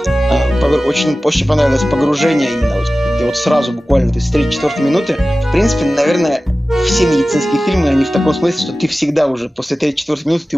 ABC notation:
X:1
M:3/4
L:1/16
Q:"Swing" 1/4=141
K:Bbphr
V:1 name="Accordion"
d4 ^d6 z2 | z2 c2 c2 e2 f2 e2 | =d8- d2 z2 | z4 e2 f/2 g/2 f e4 |
d2 c2 e6 z2 | z2 B2 B4 A4 | G8 z4 |]
V:2 name="Violin"
^G4 =B6 z2 | z2 A2 A2 c2 c2 c2 | B8- B2 z2 | z4 B2 d/2 e/2 d B4 |
A2 A2 c6 z2 | z2 G2 F4 F4 | E8 z4 |]
V:3 name="Steel-string acoustic guitar"
z4 [^F,^G,=B,^D^F]2 z2 [F,G,B,DF]2 z2 | z4 [G,A,CEG]2 z2 [G,A,CEG]2 z2 | z4 [F,B,=DFB]2 z2 [F,B,DFB]2 z2 | z4 [F,B,EFB]2 z2 [F,B,EFB]2 z2 |
z4 [A,CEGA]2 z2 [A,CEGA]2 z2 | z4 [A,B,=DFA]2 z2 [A,B,DFA]2 z2 | z4 [G,B,DEG]2 z2 [G,B,DEG]2 z2 |]
V:4 name="Upright bass" clef=bass
=B,,,8 z4 | A,,,8 z4 | B,,,8 z4 | B,,,8 z4 |
A,,,8 z4 | B,,,8 z4 | E,,8 z4 |]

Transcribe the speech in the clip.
А, Очень, очень понравилось погружение именно. Вот, ты вот сразу буквально, ты с 3-4 минуты. В принципе, наверное, все медицинские фильмы, они в таком смысле, что ты всегда уже после 3-4 минуты ты